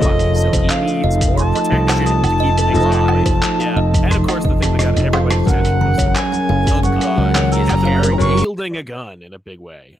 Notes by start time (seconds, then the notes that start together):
Already playing: D#5
0.00 F1 F3 A3 D#4 F4 A4 D#5, kick, shaker
0.19 closed hi-hat, shaker
0.36 A5
0.53 F1 C5, kick, closed hi-hat, shaker
0.70 F5, clap, shaker
0.88 F5, shaker
1.04 F1 D#5
1.21 kick, closed hi-hat, shaker
1.38 A5 C6, shaker
1.55 D#5, closed hi-hat, shaker
1.70 C2 F3 F4 A4 D#5
1.89 C5, clap, closed hi-hat, low woodblock, shaker
2.06 D#6, shaker
2.23 F1, closed hi-hat, low woodblock, shaker
2.40 D#5
2.58 A4, closed hi-hat, shaker
2.73 F1 F3 F4 A4 D#5, shaker
2.92 closed hi-hat, shaker
3.08 A5, low woodblock
3.26 F1 C5, kick, closed hi-hat, shaker
3.43 clap, shaker
3.60 F5, closed hi-hat, shaker
3.76 F1 D#5
3.94 kick, closed hi-hat, shaker
4.10 C6, kick, cross-stick, shaker
4.28 D#5, cross-stick, closed hi-hat, low woodblock, shaker
4.45 F1 D#5, kick
4.62 A5, cross-stick, closed hi-hat, shaker
4.79 D#5, cross-stick, shaker
4.96 F1 D#5, closed hi-hat, shaker
5.12 F3 F4 A4 C5 F5 C6, cross-stick, low woodblock
5.30 A5, cross-stick, closed hi-hat, shaker
5.46 F#1 F#3 C#4 G#4 A#4 F#5, kick, shaker
5.65 closed hi-hat, shaker
5.81 A#5, high conga, low conga
5.98 F#1 C#5, kick, closed hi-hat, shaker
6.16 G#5, clap, shaker
6.32 F#5, high conga, shaker
6.49 F#1 F5, high bongo
6.67 kick, closed hi-hat, high bongo, shaker
6.83 F#5 C#6, high conga, shaker
7.01 F5, closed hi-hat, shaker
7.16 C#2 F#3 C#4 A#4
7.35 C#5, clap, closed hi-hat, high conga, low conga, low woodblock, shaker
7.52 A#5 E6, shaker
7.69 F#1, closed hi-hat, low woodblock, shaker
7.85 F5
8.03 A#4, closed hi-hat, high bongo, high conga, shaker
8.18 F#1 F#3 C#4 A#4 C#6, shaker
8.37 closed hi-hat, shaker